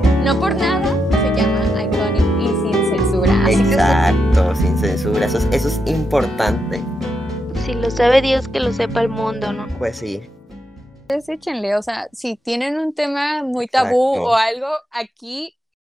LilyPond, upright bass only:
\new Staff \with { instrumentName = "Upright bass" } { \clef bass \time 4/4 \key d \major \tempo 4 = 112 d,4. fis,8 b,,4 fis,4 | e,4. b,,8 a,,4 cis,4 | d,8 d,4. a,,4. d,8 | d,8 d,4. a,,4. d,8 |
a,,8 a,,4. e,4. a,,8 | a,,8 a,,4. e,4. a,,8 | }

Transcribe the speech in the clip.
no por nada se llama Iconic y sin censura. Así que ustedes Exacto, sin censura. Eso es, eso es importante. Si lo sabe Dios, que lo sepa el mundo, ¿no? Pues sí. échenle, o sea, si tienen un tema muy tabú o algo, aquí,